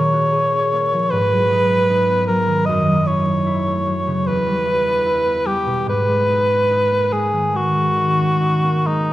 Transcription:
Already playing: harp A#2 A#3 C#4 G#4, cor anglais C#5
0.13 harp F#4
0.32 harp G#4
0.53 harp C#4
0.73 harp A#3
0.93 harp F3
1.10 harp G#2, cor anglais B4
1.32 harp F#3
1.51 harp D#4
1.71 harp C#4
1.90 harp D#4
2.09 harp B3
2.27 harp F#3, cor anglais A#4
2.47 harp D#3
2.65 harp F#2, cor anglais D#5
2.87 harp F#3
3.06 harp E4, cor anglais C#5
3.25 harp D#4
3.46 harp E4
3.67 harp A3
3.87 harp F#3
4.07 harp C#3
4.27 harp E2, cor anglais B4
4.46 harp G3
4.66 harp E4
4.88 harp D4
5.06 harp E4
5.25 harp B3
5.46 harp G3, cor anglais G4
5.66 harp B2
5.87 harp G#2, cor anglais B4
6.08 harp G#3
6.29 harp D#4
6.49 harp C#4
6.70 harp D#4
6.91 harp A#3
7.12 harp G#3, cor anglais G#4
7.32 harp D#3
7.53 harp G#3, cor anglais F#4
7.74 harp D#3
7.96 harp D#4
8.19 harp C#4
8.41 harp D#4
8.64 harp A#3
8.87 harp G#3, cor anglais D#4

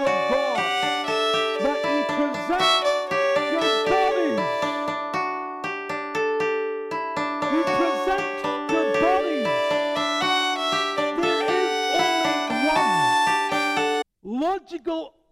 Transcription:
Already playing: koto C#4 E4
0.05 koto F#4, violin D5
0.56 koto G4, violin F#5
0.82 koto D4
1.06 koto A4, violin E5
1.33 koto G4
1.58 violin D5
1.84 koto E4
2.09 koto D4
2.34 koto D4
2.60 koto F#4, violin E5
2.85 violin D5
3.10 koto G4, violin C#5
3.36 koto D4, violin D5
3.61 koto A4, violin E5
3.86 koto G4, violin D5
4.11 violin C#5
4.37 koto E4, violin D5
4.62 koto D4
4.88 koto D4
5.14 koto F#4
5.64 koto G4
5.89 koto D4
6.15 koto A4
6.40 koto G4
6.91 koto E4
7.16 koto D4
7.42 koto D4, violin C#5
7.67 koto F#4
8.18 koto G4
8.44 koto D4, violin B4
8.69 koto A4, violin C#5
8.94 koto G4
9.20 violin D5
9.45 koto E4
9.71 koto D4
9.96 koto D4, violin E5
10.21 koto F#4, violin F#5
10.59 violin E5
10.72 koto G4
10.97 koto D4, violin D5
11.23 koto A4, violin E5
11.41 violin G5
11.48 koto G4, violin F#5
11.99 koto E4
12.24 koto D4
12.50 koto D4, violin G5
12.76 koto F#4, violin A5
13.27 koto G4
13.51 koto D4, violin G5
13.77 koto A4, violin F#5

